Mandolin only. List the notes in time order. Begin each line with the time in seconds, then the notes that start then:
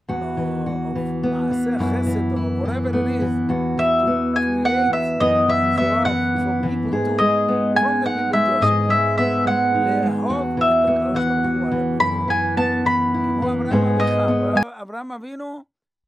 3.79 E5
4.36 G#5
4.65 F#5
4.93 E5
5.20 D#5
5.50 E5
5.78 E5
6.05 F#5
7.18 D#5
7.76 G#5
8.06 F#5
8.33 E5
8.62 D#5
8.90 E5
9.18 E5
9.47 F#5
10.61 E5
11.16 F#5
12.00 B5
12.30 G#5
12.57 A5
12.86 B5
14.00 D#5
14.57 G#5